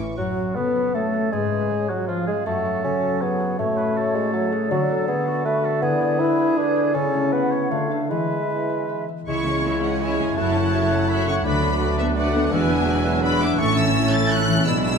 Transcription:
Already playing: A2 C#4 E4 A4
0.00 E3 C#6
0.17 F#2 F#3 F#4
0.37 C#4
0.55 C#3 B3 A4
0.76 F#4
0.95 A3 A4 C#5
1.14 F#4
1.32 G#2 G#3 G#4 B4
1.52 C#4
1.70 G#3 C#5
1.89 F#3 F4 F#4
2.08 F3 F4 B4 F5
2.27 G#3 F4 G#4
2.46 F#2 F#3 A3 F#4 A4 F#5
2.66 C#4
2.84 C#3 C#4 A4
3.03 F#4
3.21 B3 G#4 A4 C#5
3.40 F#4
3.58 A2 A3 F#4 C#5
3.78 C#4 B4
3.96 F#4 A4
4.15 G#3 F#4
4.33 F#3 A4
4.52 F#4 G#4
4.70 D3 F#3 F#4 A4 D5
4.89 B3 A4
5.08 A3 B3 G#4
5.26 F#4
5.44 A3 F#4 A4 B4 E5
5.64 F#4 A4
5.82 D3 B3 E4 G#4 D5
6.01 B3 G#4
6.19 G#3 E4 B4
6.38 E4
6.57 D4 G#4 B4
6.75 E4
6.94 C#3 C#4 E4 A4
7.14 A3
7.31 B3 C#4 B4 F#5
7.52 E4 C#5
7.70 D3 A3 F4 F5
7.90 D4 F4 A4
8.09 E3 G#3 E4 B4 E5
8.31 E4
8.50 B3
8.70 E4
8.89 B4
9.09 E4
9.28 C#2 C#3 G#3 E4 C#5 E5 C#6 G#6
9.46 G#3 C#4 G#4 C#5
9.64 G#3 E4 C#5 E5
9.83 C#4 G#4 C#5 F#5
10.00 G#3 C#4 E4 C#5 E5 G#5 G#6
10.19 G#3 C#4 G#4 C#5
10.37 F#1 F#2 F#3 A3 E4 F#4 C#5 E5 A5 F#6
10.55 C#3 C#4 E4 A4 F#5
10.73 E4 F#4 C#5 E5
10.91 C#4 E4 A4 F#5
11.09 C#4 E4 F#4 C#5 E5 B5
11.27 C#3 C#4 E4 A4 F#5 C#6
11.44 D2 D3 A3 D4 F#4 B4 D5 B5 F#6
11.63 A3 B3 D4 A4 B4
11.81 A3 F#4 B4 D5
11.98 B3 D4 A4 B4 E5
12.15 A3 D4 F#4 B4 D5 F#5 F#6
12.34 A3 B3 D4 A4 B4
12.51 E1 E2 E3 F#3 G#3 B3 D4 F#4 B4 D5 E5 G#5 F#6
12.70 B3 E4 G#4 E5
12.87 G#3 E4 F#4 B4 D5
13.05 B3 E4 F#4 G#4 E5
13.22 G#3 B3 D4 F#4 B4 D5 E5 B5 F#6
13.41 B3 E4 G#4 E5 D6
13.58 A1 A2 A3 C#4 E4 A4 C#5 E5 C#6 A6
13.76 E3 E6
13.95 E4
14.12 A4 A6
14.30 C#4 F#6
14.49 E3
14.65 B1 B2 G#3 B3 D4 G#4 D5 E5 B5 E6
14.83 B3 E6

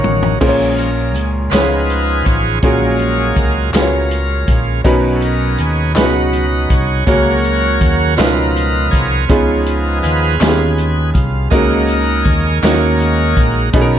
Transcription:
Already playing: D#3 A#3 C#4 D#4 F#4 A#4 C#5 D#5 F5
0.04 A1, mid tom
0.23 floor tom
0.41 A#1 A#2 F3 G#3 C#4 F4 G#4 A#4 C5, kick, crash
0.49 C#5
0.78 A#4, closed hi-hat
1.15 C#2 G#4, closed hi-hat
1.50 C#2 C#3 F3 B3 C#4 D#4 F4 G#4 B4, clap, closed hi-hat
1.54 B4 C#5, snare
1.90 closed hi-hat
2.25 A1 C#5, kick, closed hi-hat
2.62 A#1 A#2 F#3 G#3 A#3 C#4 F4 F#4 G#4 A#4 C#5 F5, kick, closed hi-hat
2.99 closed hi-hat
3.36 C#2 A#4, kick, closed hi-hat
3.73 C#2 C#4 F4 F#4 G#4 A#4 B4 F5, snare, clap, closed hi-hat
3.82 C#5
4.11 closed hi-hat
4.47 A#1 G#3 A#3 F4, kick, closed hi-hat
4.84 B1 B2 B3 C#4 D#4 F#4 A#4 B4, kick, closed hi-hat
5.16 A4
5.22 A#4, closed hi-hat
5.58 D#2 G#4, closed hi-hat
5.95 C#2 B2 F#3 B3 C#4 D#4 F4 F#4 G#4 B4, snare, clap, closed hi-hat
6.02 F#4
6.33 closed hi-hat
6.70 C2 C#5, kick, closed hi-hat
7.07 C#2 C#3 F#3 A#3 C#4 F#4 A#4 C#5, kick, closed hi-hat
7.44 closed hi-hat
7.81 D#2 C#5, kick, closed hi-hat
8.17 C#2 B2 F3 B3 C#4 D#4 F4 A#4 B4, snare, clap, closed hi-hat
8.56 closed hi-hat
8.91 C2 F4 G#4 C#5, kick, closed hi-hat
9.28 C#2 C#3 F3 B3 C#4 D#4 F4 G#4, kick, closed hi-hat
9.66 closed hi-hat
10.02 D#2 G#4 B4 F5, closed hi-hat
10.40 D#2 B3 C#4 D#4 F4 G4, snare, clap, closed hi-hat
10.48 G#4
10.78 closed hi-hat
11.14 C2 F5, kick, closed hi-hat
11.50 C#2 C#3 G#3 A#3 C#4 D#4 F#4 A#4 D#5 F#5, kick, closed hi-hat
11.88 closed hi-hat
12.25 D#2 C#5, kick, closed hi-hat
12.62 D#2 A#3 C#4 D#4 F#4 A#4 C#5, snare, clap, closed hi-hat
13.00 closed hi-hat
13.37 A#1, kick, closed hi-hat
13.73 B1 B2 B3 C#4 D#4 F#4 G#4 A#4, kick, closed hi-hat
13.81 A#4

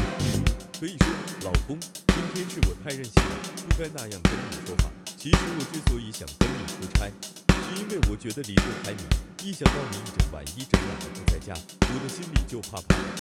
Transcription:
Already playing: E4 F4 G4 C5
0.20 G1, open hi-hat
0.33 G#1, closed hi-hat
0.47 kick, closed hi-hat
0.60 closed hi-hat
0.74 closed hi-hat
0.88 closed hi-hat
1.01 kick, snare, clap
1.28 closed hi-hat
1.41 closed hi-hat
1.55 kick, closed hi-hat
1.82 closed hi-hat
1.95 closed hi-hat
2.09 kick, snare, clap
2.36 closed hi-hat
2.50 closed hi-hat
2.63 kick, closed hi-hat
2.90 closed hi-hat
3.04 closed hi-hat
3.17 kick, snare, clap
3.31 closed hi-hat
3.44 closed hi-hat
3.57 closed hi-hat
3.71 kick, closed hi-hat
3.84 closed hi-hat
3.98 closed hi-hat
4.12 closed hi-hat
4.25 kick, snare, clap
4.52 closed hi-hat
4.66 closed hi-hat
4.79 kick, closed hi-hat
5.07 closed hi-hat
5.20 closed hi-hat
5.33 kick, snare, clap
5.47 closed hi-hat
5.60 closed hi-hat
5.74 closed hi-hat
5.87 kick, closed hi-hat
6.14 closed hi-hat
6.28 closed hi-hat
6.41 kick, snare, clap
6.68 closed hi-hat
6.82 closed hi-hat
6.95 kick, closed hi-hat
7.23 closed hi-hat
7.36 closed hi-hat
7.49 kick, snare, clap
7.63 closed hi-hat
7.76 closed hi-hat
7.90 closed hi-hat
8.03 kick, closed hi-hat
8.30 closed hi-hat
8.44 closed hi-hat
8.57 kick, snare, clap
8.71 closed hi-hat
8.84 closed hi-hat
8.98 closed hi-hat
9.11 kick, closed hi-hat
9.39 closed hi-hat
9.53 closed hi-hat
9.66 kick, snare, clap
9.93 closed hi-hat
10.06 closed hi-hat
10.20 kick, closed hi-hat
10.47 closed hi-hat
10.60 closed hi-hat
10.74 kick, snare, clap
11.01 closed hi-hat
11.15 closed hi-hat
11.28 kick, closed hi-hat
11.41 closed hi-hat
11.55 closed hi-hat
11.69 closed hi-hat
11.82 kick, snare, clap
12.09 closed hi-hat
12.23 closed hi-hat
12.36 kick, closed hi-hat
12.50 closed hi-hat
12.63 closed hi-hat
12.77 closed hi-hat
12.90 kick, snare, clap

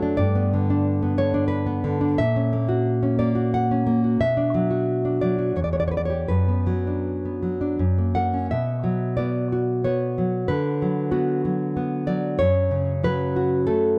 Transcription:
Already playing: F#2 F#3 A3
0.02 D4
0.17 G2 D5
0.35 B3
0.53 D3
0.70 D4
1.03 B3
1.18 D3 C#5
1.34 D4
1.48 B4
1.66 B3
1.84 D3
2.01 D4
2.18 A#2 E5
2.36 C#4
2.53 A#3
2.69 F#4
3.03 C#4
3.19 A#3 D5
3.35 F#4
3.54 F#5
3.71 C#4
3.87 A#3
4.04 F#4
4.20 B2 E5
4.37 D4
4.54 F#3
4.71 F#4
5.05 D4
5.21 F#3 D5
5.38 F#4
5.56 E2 C#5
5.64 D5
5.73 B3 C#5
5.80 D5
5.88 B4 C#5
5.97 D5
6.05 C#5
6.10 G4
6.28 F#2 B4
6.48 B3
6.67 F#3
6.87 D4
7.25 B3
7.43 F#3
7.61 D4
7.79 F#2
7.98 A#3
8.15 A#4 F#5
8.34 C#4
8.51 B2 E5
8.84 F#3
9.17 B3 D5
9.52 F#4
9.84 B3 C#5
10.18 F#3
10.48 D3 B4
10.82 F#3
11.11 B3 F#4
11.45 F#3
11.77 B3
12.07 F#3 D5
12.39 F#2 C#5
12.71 C#3
13.04 F#3 B4
13.36 F#4
13.67 A3 A4

